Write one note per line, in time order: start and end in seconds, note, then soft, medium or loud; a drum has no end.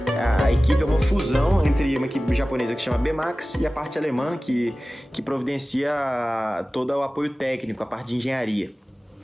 0.00 0.38 B3 medium
0.00 0.38 F#4 medium
0.00 0.38 A4 medium
0.00 0.38 C#5 medium
0.07 0.36 B3 medium
0.07 0.36 D4 medium
0.07 0.36 F#4 medium
0.07 0.21 G4 medium
0.07 0.37 A4 medium
0.07 0.20 B4 medium
0.07 0.23 D5 medium
0.07 cross-stick loud
0.07 mid tom medium
0.07 open hi-hat medium
0.07 shaker medium
0.24 0.37 B1 medium
0.24 0.36 G4 medium
0.24 0.35 B4 medium
0.24 shaker medium
0.38 0.80 C#2 loud
0.38 1.64 C#3 medium
0.38 1.64 G#3 medium
0.38 0.55 C4 loud
0.38 1.64 C4 medium
0.38 0.55 C#4 medium
0.38 1.64 D#4 medium
0.38 0.55 F4 medium
0.38 1.64 F4 medium
0.38 0.55 G#4 loud
0.38 0.54 C#5 medium
0.38 kick loud
0.38 cross-stick medium
0.38 shaker medium
0.56 mid tom medium
0.56 shaker medium
0.70 0.84 G#4 medium
0.70 0.84 C5 medium
0.70 0.86 C#5 medium
0.70 cross-stick medium
0.70 shaker medium
0.87 1.00 G#1 loud
0.87 1.01 C4 medium
0.87 1.01 C#4 medium
0.87 1.01 F4 medium
0.87 1.01 G#4 medium
0.87 shaker medium
1.02 kick loud
1.02 snare medium
1.02 shaker medium
1.19 1.31 F4 medium
1.19 1.30 G#4 medium
1.19 snare medium
1.19 shaker soft
1.33 1.60 G1 medium
1.33 1.50 C4 medium
1.33 1.50 C#4 medium
1.33 1.50 F4 medium
1.33 1.47 F4 medium
1.33 1.47 G#4 medium
1.33 1.50 G#4 medium
1.33 1.49 C5 medium
1.33 mid tom loud
1.33 open hi-hat medium
1.33 shaker medium
1.51 floor tom loud
1.51 shaker medium
1.65 1.82 C#4 medium
1.65 1.82 E4 medium
1.65 1.79 E4 medium
1.65 1.78 G4 medium
1.65 1.82 G4 medium
1.65 1.82 A4 loud
1.65 kick loud
1.65 shaker medium
1.83 shaker medium
1.96 2.10 F#4 medium
1.96 2.10 A4 medium
1.96 cross-stick medium
1.96 shaker soft
2.14 2.56 C#4 medium
2.14 2.56 E4 medium
2.14 2.57 G4 medium
2.14 2.57 A4 medium
2.14 shaker soft
2.28 2.42 A4 medium
2.28 2.42 C#5 medium
2.28 kick medium
2.28 shaker medium
2.46 shaker medium
2.60 2.89 D4 medium
2.60 2.89 E4 medium
2.60 2.89 F4 medium
2.60 2.90 A4 medium
2.60 2.74 A4 medium
2.60 2.73 D5 medium
2.60 cross-stick medium
2.60 shaker medium
2.77 shaker medium
2.91 3.08 D4 medium
2.91 3.08 E4 medium
2.91 3.08 F4 medium
2.91 3.08 A4 loud
2.91 kick loud
2.91 shaker medium
3.09 shaker medium
3.23 3.37 F4 medium
3.23 3.36 A4 medium
3.23 cross-stick medium
3.23 shaker soft
3.40 3.54 D4 medium
3.40 3.54 E4 medium
3.40 3.54 F4 medium
3.40 3.54 A4 medium
3.40 shaker medium
3.54 3.79 F4 medium
3.54 3.79 B4 medium
3.54 kick medium
3.54 cross-stick loud
3.54 shaker medium
3.72 shaker soft
3.86 4.03 D4 medium
3.86 4.03 E4 medium
3.86 4.03 F4 medium
3.86 4.03 A4 medium
3.86 cross-stick medium
3.86 shaker soft
4.03 shaker medium
4.17 4.34 D3 medium
4.17 4.34 B3 medium
4.17 4.34 D4 medium
4.17 4.34 F#4 medium
4.17 4.34 A4 medium
4.17 high tom medium
4.17 shaker medium
4.35 4.46 A4 medium
4.35 4.46 C#5 medium
4.35 shaker soft
4.49 4.63 G4 medium
4.49 4.62 B4 medium
4.49 high tom medium
4.49 shaker soft
4.66 5.09 D3 medium
4.66 5.09 B3 medium
4.66 5.09 D4 medium
4.66 5.09 F#4 medium
4.66 5.09 A4 medium
4.66 shaker soft
4.81 4.95 B4 medium
4.81 4.94 D5 medium
4.81 shaker medium
4.99 shaker medium
5.12 5.41 D3 medium
5.12 5.42 B3 medium
5.12 5.42 D4 medium
5.12 5.42 F#4 medium
5.12 5.42 A4 medium
5.12 5.26 C#5 medium
5.12 5.26 E5 medium
5.12 mid tom medium
5.12 shaker soft
5.30 5.41 B4 medium
5.30 5.41 D5 medium
5.30 mid tom medium
5.30 shaker medium
5.43 5.60 C4 medium
5.43 5.60 C#4 medium
5.43 5.61 F4 medium
5.43 5.61 G#4 loud
5.43 shaker medium
5.62 shaker medium
5.76 5.89 A#4 medium
5.76 5.89 C#5 medium
5.76 mid tom medium
5.76 shaker medium
5.92 6.06 C4 medium
5.92 6.06 C#4 medium
5.92 6.06 F4 medium
5.92 6.07 G#4 medium
5.92 shaker medium
6.07 floor tom medium
6.07 shaker medium
6.25 6.36 G#4 medium
6.25 6.35 C5 medium
6.25 floor tom medium
6.25 shaker soft
6.38 6.55 C4 medium
6.38 6.55 C#4 medium
6.38 6.55 F4 medium
6.38 6.52 F4 medium
6.38 6.55 G#4 medium
6.38 6.52 G#4 medium
6.38 floor tom medium
6.38 shaker soft
6.56 floor tom medium
6.56 shaker medium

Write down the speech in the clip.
a equipe é uma fusão entre uma equipe japonesa que chama BMAX e a parte alemã que, que providencia todo o apoio técnico, a parte de engenharia.